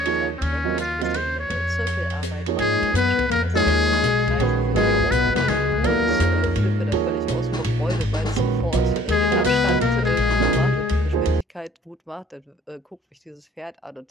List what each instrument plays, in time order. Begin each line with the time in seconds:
Already playing: upright bass D#2, muted trumpet C#5
0.05 grand piano F3 A#3 D#4 G#4 C#5, ride
0.38 upright bass D#2, muted trumpet C4
0.42 muted trumpet C#4, ride
0.64 grand piano F#3 C4 F4 A#4 D#5
0.78 muted trumpet F4, hi-hat pedal, ride
1.01 grand piano F#3 C4 F4 A#4 D#5, muted trumpet F4, ride
1.14 muted trumpet C5, ride
1.39 muted trumpet C#5
1.50 upright bass F2, ride
1.87 hi-hat pedal, ride
2.10 ride
2.23 hi-hat pedal, ride
2.46 grand piano F3 A#3 D#4 G#4 C#5, ride
2.59 upright bass G#2, trombone G#3, muted trumpet G#4, ride
2.82 muted upright bass stroke, ride
2.93 upright bass F#2, trombone B3, muted trumpet B4, hi-hat pedal, ride
3.19 muted upright bass stroke, kick, ride
3.29 upright bass F2, trombone A#3, muted trumpet A#4, ride
3.54 grand piano F3 A#3 D#4 G#4 C#5, trombone G#3, muted trumpet G#4, snare
3.66 upright bass D#2, ride
3.92 snare
4.02 upright bass B1, hi-hat pedal, ride
4.28 kick, ride
4.39 upright bass A#1, grand piano D#3 G#3 C#4 F#4 B4, ride
4.73 upright bass G#1, grand piano F#3 B3 F4 A#4, trombone G#3, muted trumpet G#4, snare, ride
4.77 grand piano D#5
5.00 kick
5.09 upright bass B1, trombone B3, muted trumpet B4, hi-hat pedal, ride
5.24 upright bass G#1
5.33 upright bass F1, trombone B3, muted trumpet B4, snare, ride
5.45 upright bass C#2, trombone G#3, muted trumpet G#4, snare, ride
5.72 kick
5.81 upright bass D#2, grand piano F#3 B3 E4 A4 D5, trombone A#3, ride
5.86 muted trumpet A#4
6.07 grand piano F3 A#3 D#4 G#4 C#5
6.19 upright bass F2, hi-hat pedal, ride
6.44 kick, ride
6.56 upright bass G#2, ride
6.91 upright bass D#2, grand piano F3 A#3 D#4 G#4 C#5, ride
7.28 upright bass B1, hi-hat pedal, ride
7.52 snare
7.64 upright bass A#1, ride
7.89 snare
8.00 upright bass G#1, ride
8.13 snare
8.25 snare
8.36 upright bass A#1, grand piano D#3 G#3 C#4 F#4 B4, ride
8.60 kick
8.72 upright bass B1, grand piano F#3 B3 F4 A#4 D#5, hi-hat pedal, ride
8.96 ride
9.08 upright bass D#2, trombone G#3, muted trumpet G#4, ride
9.31 grand piano F#3 B3 F4 A#4 D#5, ride
9.44 upright bass C#2, trombone B3, muted trumpet B4, hi-hat pedal, ride
9.68 grand piano F#3 B3 F4 A#4 D#5, ride
9.79 upright bass B1, trombone A#3, muted trumpet A#4, ride
10.02 trombone G#3, muted trumpet G#4
10.17 upright bass A#1, ride
10.29 snare
10.40 grand piano G#3 C4 D4 F4 A#4, snare
10.53 upright bass C2, hi-hat pedal, ride
10.78 muted upright bass stroke
10.89 upright bass D2, ride
11.13 grand piano F3 A#3 D#4 G#4 C5
11.26 upright bass D#2, ride